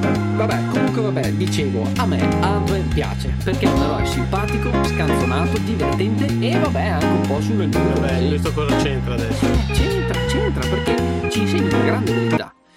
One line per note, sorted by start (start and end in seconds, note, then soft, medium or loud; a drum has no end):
0.00 0.14 G2 medium
0.00 0.14 D#3 medium
0.00 0.14 G#3 medium
0.00 0.15 C4 medium
0.00 0.70 F4 medium
0.00 ride soft
0.15 0.50 G#2 medium
0.15 kick soft
0.15 ride medium
0.51 0.73 A#2 medium
0.51 kick soft
0.51 hi-hat pedal soft
0.51 ride medium
0.75 0.81 A#2 soft
0.75 0.86 D#3 medium
0.75 0.87 G#3 medium
0.75 0.87 C4 medium
0.75 ride soft
0.87 1.22 C3 medium
0.87 kick soft
0.87 ride medium
1.23 1.59 G#2 medium
1.23 kick soft
1.23 hi-hat pedal medium
1.23 ride medium
1.47 ride medium
1.60 1.95 G2 medium
1.60 kick soft
1.84 snare soft
1.96 2.31 F#2 medium
1.96 kick soft
1.96 hi-hat pedal medium
1.96 ride medium
2.19 2.66 D#3 medium
2.19 2.66 G#3 medium
2.19 2.67 C4 medium
2.19 ride soft
2.32 2.67 F2 medium
2.32 kick soft
2.32 ride medium
2.68 3.03 D#2 medium
2.68 kick soft
2.68 snare soft
2.68 hi-hat pedal soft
2.68 ride medium
2.91 kick medium
2.91 ride soft
3.04 3.39 C2 medium
3.04 kick soft
3.04 ride medium
3.28 kick soft
3.40 3.75 G#1 medium
3.40 hi-hat pedal medium
3.52 snare medium
3.65 4.11 G#3 medium
3.65 4.11 C#4 medium
3.65 4.11 F4 medium
3.65 snare medium
3.76 3.88 A#1 medium
3.76 kick medium
3.76 snare soft
3.76 crash medium
3.88 4.00 G#1 medium
4.00 4.11 F1 medium
4.00 4.12 F4 medium
4.00 kick medium
4.12 4.47 C2 medium
4.12 4.24 F4 medium
4.12 kick soft
4.12 hi-hat pedal medium
4.12 ride medium
4.35 4.70 G#4 medium
4.35 ride soft
4.48 4.84 C#2 medium
4.48 kick soft
4.48 ride medium
4.73 4.84 G#3 medium
4.73 4.84 C#4 medium
4.73 4.84 F4 medium
4.84 5.20 D#2 medium
4.84 5.09 G#4 medium
4.84 kick soft
4.84 hi-hat pedal medium
4.84 ride medium
5.08 5.20 G#3 medium
5.08 5.20 C#4 medium
5.08 5.20 F4 medium
5.08 5.15 A#4 loud
5.08 ride soft
5.20 5.56 F2 medium
5.20 5.55 G#4 medium
5.20 kick soft
5.20 ride medium
5.44 snare soft
5.56 5.68 G2 medium
5.56 kick soft
5.56 hi-hat pedal soft
5.56 ride medium
5.69 5.81 F2 medium
5.79 5.92 C#2 medium
5.79 5.92 G#3 medium
5.79 5.92 C#4 medium
5.79 5.93 F4 medium
5.79 ride soft
5.92 6.28 G#2 medium
5.92 kick soft
5.92 ride medium
6.17 snare soft
6.29 6.64 A#2 medium
6.29 kick soft
6.29 hi-hat pedal medium
6.29 ride medium
6.52 6.65 F3 medium
6.52 6.65 C4 medium
6.52 6.65 D#4 medium
6.52 6.65 G#4 medium
6.52 ride soft
6.65 7.00 F2 medium
6.65 kick soft
6.65 ride medium
7.01 7.36 G2 medium
7.01 7.23 F3 medium
7.01 7.23 C4 medium
7.01 7.23 D#4 medium
7.01 7.23 G#4 medium
7.01 kick soft
7.01 hi-hat pedal medium
7.01 ride medium
7.24 ride medium
7.37 7.73 G#2 medium
7.37 kick soft
7.73 8.09 D#2 medium
7.73 8.29 F3 medium
7.73 8.29 C4 medium
7.73 8.29 D#4 medium
7.73 8.29 G#4 medium
7.73 kick soft
7.73 hi-hat pedal medium
7.73 ride medium
7.96 ride soft
8.09 8.45 F2 medium
8.09 kick soft
8.09 ride medium
8.45 8.81 A#1 medium
8.45 kick soft
8.45 hi-hat pedal medium
8.45 ride medium
8.69 8.81 F3 medium
8.69 8.82 C4 medium
8.69 8.82 D#4 medium
8.69 8.82 G#4 medium
8.69 snare medium
8.69 ride medium
8.82 9.17 C2 medium
8.82 kick soft
9.18 9.53 G#1 medium
9.18 snare medium
9.18 hi-hat pedal soft
9.30 snare medium
9.42 9.54 B3 medium
9.42 9.54 F4 medium
9.42 9.54 G#4 medium
9.42 snare medium
9.54 9.89 C#2 medium
9.54 kick medium
9.54 crash medium
9.69 9.78 G#4 medium
9.78 10.12 A#4 medium
9.78 kick medium
9.78 crash medium
9.90 10.25 B1 medium
9.90 hi-hat pedal medium
10.14 10.48 B4 loud
10.14 ride medium
10.26 10.61 C#2 medium
10.26 kick soft
10.62 10.85 D#2 medium
10.62 10.88 B4 loud
10.62 kick soft
10.62 hi-hat pedal medium
10.62 ride medium
10.86 10.93 D#2 soft
10.86 11.33 B3 medium
10.86 11.33 F4 medium
10.86 11.33 G#4 medium
10.86 10.99 A#4 medium
10.86 ride soft
10.98 11.20 F2 medium
10.98 kick soft
10.98 ride medium
11.22 11.29 F2 soft
11.22 11.60 G#4 medium
11.34 11.70 G2 medium
11.34 kick soft
11.34 hi-hat pedal medium
11.34 ride medium
11.58 11.93 A#4 loud
11.58 ride soft
11.71 12.06 G#2 medium
11.71 11.93 B3 medium
11.71 11.94 F4 medium
11.71 11.94 G#4 medium
11.71 kick soft
11.71 ride medium
12.07 12.38 A#2 medium
12.07 12.33 A#4 medium
12.07 kick soft
12.07 hi-hat pedal medium
12.07 ride medium
12.30 12.38 E3 medium
12.30 12.38 A#3 medium
12.30 12.38 D#4 medium
12.30 12.38 G#4 medium
12.30 ride soft